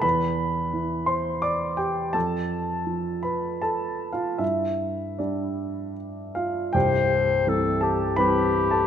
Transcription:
<<
  \new Staff \with { instrumentName = "Grand piano" } { \time 3/4 \key c \major \tempo 4 = 82 <b' b''>4. <c'' c'''>8 <d'' d'''>8 <g' g''>8 | <a' a''>4. <b' b''>8 \tuplet 3/2 { <a' a''>4 <f' f''>8 } | <e' e''>4 <d' d''>4 r8 <f' f''>8 | <g' g''>4. <a' a''>8 <b' b''>8. <a' a''>16 | }
  \new Staff \with { instrumentName = "Grand piano" } { \clef bass \time 3/4 \key c \major e,4 e2 | f,4 f2 | g,4 g2 | <c,, c,>4 <e g c'>4 <e g c'>4 | }
  \new Staff \with { instrumentName = "Clarinet" } { \time 3/4 \key c \major r2. | r2. | r2. | c''4 a'8 g'8 g'4 | }
>>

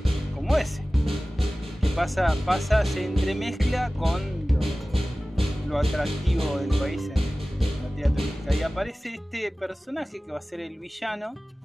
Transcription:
<<
  \new Staff \with { instrumentName = "Fingered electric bass" } { \clef bass \time 4/4 \key d \mixolydian \tempo 4 = 135 g,,8. g,,4~ g,,16 d,8 a,,4. | g,,8. g,,4~ g,,16 c,8 g,4. | g,,8. g,,4~ g,,16 d,8 a,,8 b,,8 a,,8 | g,,8. g,,4~ g,,16 c,8 g,4. |
g,,8. g,,4~ g,,16 d,8 a,,4. | }
  \new DrumStaff \with { instrumentName = "Drums" } \drummode { \time 4/4 <bd sn>4 <bd sn>4 <bd sn>16 sn8. <bd sn>8 sn8 | <bd sn>4 <bd sn>8 sn8 <bd sn>16 sn8. <bd sn>4 | <bd sn>4 <bd sn>4 bd16 sn8. <bd sn>4 | <bd sn>4 <bd sn>8 sn8 <bd sn>16 sn8. <bd sn>4 |
<bd sn>8 sn8 <bd sn>4 bd16 sn8. <bd sn>4 | }
>>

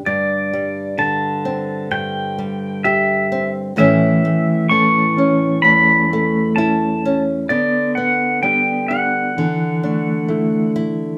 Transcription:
<<
  \new Staff \with { instrumentName = "Pedal steel guitar" } { \time 4/4 \key a \dorian \tempo 4 = 64 d''4 a''4 g''4 e''8. r16 | e''4 cis'''4 b''4 a''8. r16 | d''8 fis''8 g''8 fis''2 r8 | }
  \new Staff \with { instrumentName = "Clean electric guitar" } { \time 4/4 \key a \dorian r1 | e4 <a cis' a'>8 cis'8 <a cis' a'>8 a8 cis'4 | b4 <b d' g'>8 d'8 e8 a8 e'4 | }
  \new Staff \with { instrumentName = "Nylon-string guitar" } { \time 4/4 \key a \dorian << { r8 g4 c'4 g8 g'8 c'8 | <e a cis' e'>8 a4 cis'4 a8 e'8 cis'8 | r8 b4 g'8 r8 d'4 e'8 | } \\ { <g, d>4 d4 g,2 | a,4 e4 e,2 | d4 g4 d4 a4 | } >> }
>>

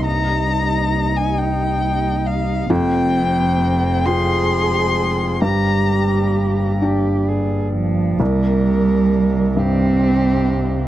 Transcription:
<<
  \new Staff \with { instrumentName = "Violin" } { \time 6/8 \key c \minor \tempo 4. = 44 bes''4~ bes''16 aes''16 g''4 f''8 | g''4. c'''4. | bes''4. r4. | bes'4. g'4. | }
  \new Staff \with { instrumentName = "Ambient pad" } { \time 6/8 \key c \minor << { <bes ees''>2. | <aes c''>2. | <bes d''>2. | <bes ees''>2. | } \\ { g'2. | g''2.~ | g''2. | g'2. | } >> }
  \new Staff \with { instrumentName = "Cello" } { \time 6/8 \key c \minor ees'2. | c'4. aes'4. | g'4. g'8 aes'8 f8 | g4. c'4. | }
  \new Staff \with { instrumentName = "Felt piano" } { \clef bass \time 6/8 \key c \minor g,2. | f,4. <f' g''>4. | g,4. <d' g''>4. | c,4. g,4. | }
  \new Staff \with { instrumentName = "Double bass" } { \clef bass \time 6/8 \key c \minor c,2. | f,,2. | g,,2. | c,2. | }
>>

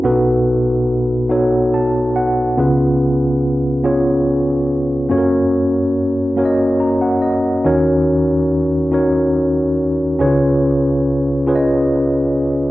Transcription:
<<
  \new Staff \with { instrumentName = "Tine electric piano" } { \time 6/8 \key cis \dorian \tempo 4. = 47 << { r2 a''8 fis''8 | r2. | r2 ais''16 fis''16 dis''8 | r2. |
r2. | } \\ { <b d' dis' fis' a' b'>4 r8 <b dis' fis' a' cis''>4 r8 | <b cis' eis' gis' b'>4 r8 <b cis' eis' gis' cis''>4 r8 | <ais cis' fis' a' ais' cis''>4 r8 <ais cis' fis' ais' cis'' dis''>4 r8 | <cis' dis' fis' ais' cis''>4 r8 <cis' dis' fis' ais' cis''>4 r8 |
<cis' dis' eis' gis' b' cis''>4 r8 <cis' eis' gis' b' cis'' dis''>4 r8 | } >> }
  \new Staff \with { instrumentName = "Tine electric piano" } { \clef bass \time 6/8 \key cis \dorian <b,, b,>2. | <cis, cis>2. | fis,2. | <dis, dis>2. |
<cis, cis>2. | }
>>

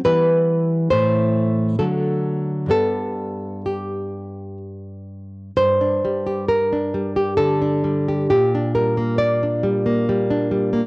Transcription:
\new Staff \with { instrumentName = "Nylon-string guitar" } { \time 3/4 \key g \major \tempo 4 = 66 << { b'4 c''4 a'4 | a'4 g'4 r4 | \key g \minor c''4 bes'4 a'4 | g'8 bes'8 d''4. r8 | } \\ { <e g b>4 <a, e a>4 <d fis a>4 | <g, g b>2. | g,16 d'16 g16 g'8 d'16 g16 g'16 d16 d'16 g16 g'16 | bes,16 d'16 g16 bes8 d'16 g16 bes16 g16 d'16 g16 bes16 | } >> }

